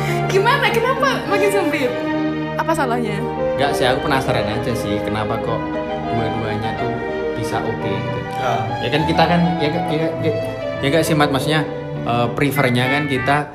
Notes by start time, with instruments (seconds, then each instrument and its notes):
Already playing: double bass section D2, harp D3 G#3 A#3 G#4
0.08 cello section F4, viola section G#4 F5, violin section F5
0.23 viola section A#4 D5
0.28 harp A#4
0.38 viola section G#4 F5
0.48 harp F4
0.52 viola section A#4 D5
0.66 double bass section D#2, harp D#3, cello section A#3, viola section G4 G5, violin section A#4
0.82 viola section A#4 A#5
0.87 harp A#3
0.96 cello section C4, viola section G4 G5, violin section C5
1.07 harp G4 A#4
1.12 viola section A#4 A#5
1.26 double bass section A#1, harp A#2, cello section D4, viola section G#4 G#5, violin section D5
1.41 viola section A#4 A#5
1.47 harp A#3
1.56 viola section G#4 G#5
1.66 harp G#4 A#4
1.71 viola section A#4 A#5
1.85 double bass section D#2, harp D#3, cello section D#4, viola section G4 G5, violin section D#5
2.00 viola section A#4 A#5
2.07 harp D#4
2.15 viola section G4 G5
2.27 harp A#3, viola section A#4 A#5
2.45 viola section A#4
2.67 harp A#4
2.76 viola section G4
2.87 harp G4
3.05 double bass section D#2, harp D#3, viola section G3 G4, cello section G4, violin section A#4, marimba A#4
3.26 harp A#3
3.35 viola section A#3 A#4, violin section G4 C5, marimba C5
3.46 harp D#4
3.65 viola section G3 G4, violin section A#4 D5, marimba D5
3.82 harp A#4, violin section D#5, marimba D#5
3.95 viola section A#3 A#4, violin section G4 G5, marimba G5
4.05 harp G4
4.12 violin section F5, marimba F5
4.24 harp D#3, viola section G#3 D#4, cello section G#4, violin section C5 D#5, marimba D#5
4.41 harp C4, violin section D5, marimba D5
4.54 viola section C4, violin section G#4
4.64 harp D#4
4.70 violin section C5, marimba C5
4.83 viola section G#3 D#4, harp G#4, violin section G#4 C5, marimba G#4
5.04 harp C5
5.14 viola section C4, violin section G#4
5.43 double bass section D#2, harp D#3, viola section B3 D#4, violin section B4, cello section B4, marimba B4
5.64 harp G#3
5.72 viola section G#3 B3, violin section G#4 D#5, marimba D#5
5.84 harp D#4
5.88 violin section G5, marimba G5
6.02 viola section B3 D#4, cello section G#4, harp G#4, violin section B4 F5, marimba F5
6.18 violin section G5, marimba G5
6.23 harp D#4
6.31 viola section G#3 B3, violin section G#4
6.48 violin section G#5, marimba G#5
6.61 harp D#3, viola section G3 D#4, cello section A#4, violin section A#4 G5, marimba G5
6.77 violin section F5, marimba F5
6.82 harp A#3
6.91 viola section A#3 G4, violin section G4
7.02 harp D#4
7.07 violin section D#5, marimba D#5
7.20 viola section G3 D#4, violin section A#4, marimba A#4
7.41 harp A#4
7.50 viola section A#3 G4, violin section G4
7.61 harp G4
7.80 double bass section B1, harp B2, cello section B4, violin section D5, marimba D5
8.00 harp G3
8.09 viola section B3 D4, violin section G4
8.20 harp B3
8.25 violin section G5, marimba G5
8.39 double bass section B1, harp D4, cello section G4
8.59 harp G4
8.68 viola section B3 D4, cello section D4, violin section G4 G#5, marimba G#5
8.78 harp D4
8.98 harp E2, double bass section E2, cello section E4, marimba A5, violin section A5
9.14 violin section F#5, marimba F#5
9.18 harp B2
9.28 viola section B3 D4, violin section G#4 G#5, marimba G#5
9.38 harp B3
9.43 violin section F#5, marimba F#5
9.57 double bass section B1, harp D4, violin section G#5, marimba G#5
9.73 violin section F#5, marimba F#5
9.77 harp G#4
9.87 viola section B3 D4, violin section G#4 E5, marimba E5
9.97 harp D4
10.16 double bass section A1, harp A2, cello section C4, violin section E5, marimba E5
10.36 harp E3
10.46 viola section A3 C4, violin section A4
10.56 harp A3
10.61 violin section D5, marimba D5
10.76 double bass section E1, harp C4, cello section E4
10.96 harp A4
11.05 viola section A3 C4, violin section A4 C5, marimba C5
11.16 harp C4
11.20 violin section A4, marimba A4
11.35 double bass section D2, harp D3, cello section D4, violin section B4, marimba B4
11.56 harp D4
11.65 viola section B3 D4, violin section G4
11.76 harp D4 G4
11.95 double bass section D2, harp D3, violin section F#4
12.16 harp D4
12.25 viola section A3 D4, violin section G4
12.36 harp D4 F#4
12.55 double bass section G1, cello section G2, harp G2, oboe D4
12.84 viola section G3, harp B3, violin section D4 B4, oboe A4
13.15 cello section D2, double bass section D2, harp G4, oboe G4